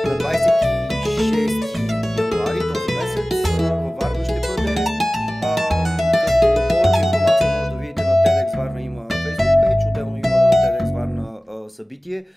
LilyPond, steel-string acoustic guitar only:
\new Staff \with { instrumentName = "Steel-string acoustic guitar" } { \time 4/4 \key e \mixolydian \tempo 4 = 212 gis'8 b'8 e''8 cis''8 d''4 b'8 gis'8 | a'8 bes'8 b'8 cis''8 d''8 e''8 cis''8 a'8 | gis'8 a'8 b'8 c''8 b'8 a'8 gis'8 fis'8 | gis'8 e'8 r4 b'8 e'8 gis'8 b'8 |
\tuplet 3/2 { a'8 d''8 fis''8 } a''8 gis''8 a''8 d''8 fis''8 a''8 | gis''8 fis''8 e''8 d''8 e''8 gis'8 b'8 e''8 | \tuplet 3/2 { fis''8 gis''8 fis''8 } e''8 cis''8 b'4 r4 | e''4 fis''8 r2 r8 |
d''4 e''8 r2 r8 | e''4 fis''8 r2 r8 | }